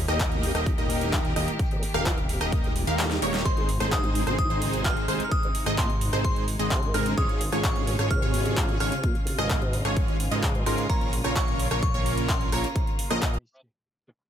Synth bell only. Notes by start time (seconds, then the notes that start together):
3.45 C6
3.92 D#6
4.39 D#6
4.85 F6
5.24 F6
5.31 D#6
5.78 C6
6.25 C6
6.71 C6
6.94 F6
7.18 D#6
7.64 C#6
8.11 F6
8.80 F6
10.66 C6
10.90 A#5
11.36 C#6
11.83 C#6
12.29 C6
12.52 A#5